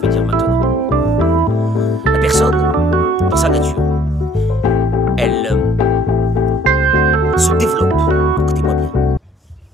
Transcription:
<<
  \new Staff \with { instrumentName = "Tonewheel organ" } { \time 4/4 \key a \dorian \tempo 4 = 104 r8 e'8 c'8 d'8 e'8 r4 a'8~ | \tuplet 3/2 { a'8 fis'8 d'8 fis'4 e'8 } d'8 r4. | r2. r8 c''8~ | \tuplet 3/2 { c''8 a'8 fis'8 a'4 e'8 } fis'8 r4. | }
  \new Staff \with { instrumentName = "Upright piano" } { \time 4/4 \key a \dorian << { r1 | r2. r16 fis'16 a'16 c''16~ | c''16 r2. r8. | r1 | } \\ { <g a c' e'>8 <g a c' e'>8 <g a c' e'>8 <g a c' e'>8 <g a c' e'>8 <g a c' e'>8 <g a c' e'>8 <g a c' e'>8 | <a c' d' fis'>8 <a c' d' fis'>8 <a c' d' fis'>8 <a c' d' fis'>8 <a c' d' fis'>8 <a c' d' fis'>8 r4 | <a c' e' g'>8 <a c' e' g'>8 <a c' e' g'>8 <a c' e' a'>8 <a c' e' g'>8 <a c' e' g'>8 <a c' e' g'>8 <a c' e' g'>8 | <a c' d' fis'>8 <a c' d' fis'>8 <a c' d' fis'>8 <a c' d' fis'>8 <a c' d' fis'>8 <a c' d' fis'>8 <a c' d' fis'>8 <a c' d' fis'>8 | } >> }
  \new Staff \with { instrumentName = "Fingered electric bass" } { \clef bass \time 4/4 \key a \dorian a,,8. b,,8 r16 c,16 a,,16 e,8 a,4 cis,8 | d,8. e,8 r16 fis,16 d,8. d,4 gis,,8 | a,,8. b,,8 r16 c,16 a,,8. a,,4 cis,8 | d,8. e,8 r16 fis,16 d,8. d,4 c,8 | }
>>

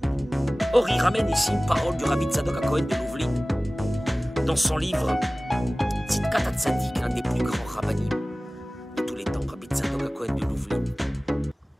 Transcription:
<<
  \new Staff \with { instrumentName = "Grand piano" } { \time 4/4 \key cis \minor \tempo 4 = 104 r4 e''8 fis''8 e''16 gis''16 fis''8 e''8 cis''8~ | cis''16 cis''16 e''8 e''2~ e''8 r8 | r8 dis''16 fis''8. gis''8 gis''8. e''8. fis''8~ | fis''4 r2. |
r1 | }
  \new Staff \with { instrumentName = "Synth pluck" } { \time 4/4 \key cis \minor r8. <cis' e' gis' b'>4 r16 <cis' e' gis' b'>4~ <cis' e' gis' b'>16 r16 <cis' e' gis' cis''>8~ | <cis' e' gis' cis''>8 r16 <cis' e' gis' b'>4 r16 <cis' e' gis' b'>4~ <cis' e' gis' b'>16 r16 <cis' e' gis' b'>8 | r8. <bis dis' gis' bis'>4 r16 <bis dis' gis' bis'>4~ <bis dis' gis' bis'>16 r16 <bis dis' gis' bis'>8 | r8. <b dis' fis' b'>4 r16 <b dis' fis' b'>4~ <b dis' fis' b'>16 r16 <b dis' fis' b'>8 |
<cis' e' gis' b'>4 r16 <cis' e' gis' cis''>4 r16 <cis' e' gis' b'>8. r16 <cis' e' gis' b'>8 | }
  \new Staff \with { instrumentName = "Ambient pad" } { \time 4/4 \key cis \minor <cis gis b e'>1~ | <cis gis b e'>1 | <bis, dis bis>1 | <fis b fis'>1 |
r1 | }
  \new Staff \with { instrumentName = "Analog synth bass" } { \clef bass \time 4/4 \key cis \minor cis,8 cis,8 r8 b,,8 gis,,8 gis,,8 b,,8 d,8 | cis,8 cis,8 r8 b,,8 gis,,8 gis,,8 b,,8 cis,8 | bis,,8 bis,,8 r8 b,,8 gis,,8 gis,,8 b,,8 bis,,8 | b,,8 b,,8 r8 gis,,8 r2 |
cis,8 r16 cis,16 cis8 r16 cis,16 cis,8 b,,8 cis,8 d,8 | }
  \new DrumStaff \with { instrumentName = "Drums" } \drummode { \time 4/4 <hh bd>16 hh16 hho16 hh16 <hc hh bd sn>16 hh16 hho16 hh16 <hh bd>16 hh16 hho16 hh16 <hc hh bd sn>16 hh16 hho16 hh16 | <hh bd>16 hh16 hho16 hh16 <hc hh bd sn>16 hh16 hho16 hh16 <hh bd>16 hh16 hho16 hh16 <hc hh bd sn>16 hh16 hho16 hh16 | <hh bd>16 hh16 hho16 hh16 <hc hh bd sn>16 hh16 hho16 hh16 <hh bd>16 hh16 hho16 hh16 <hc hh bd sn>16 hh16 hho16 hh16 | <hh bd>16 hh16 hho16 hh16 <hc hh bd sn>16 hh16 hho16 hh16 r4 r4 |
<hh bd>16 hh8 hh16 <hc hh bd sn>16 hh8 hh16 <hh bd>16 hh8 hh16 <hc hh bd sn>16 hh8 hh16 | }
>>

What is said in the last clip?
Or, il ramène ici une parole du Rabbi Tzadok Cohen de Louveline. Dans son livre Tzitkat Tzadik, l'un des plus grands rabbinim de tous les temps, Rabbi Tzadok Cohen de Louveline.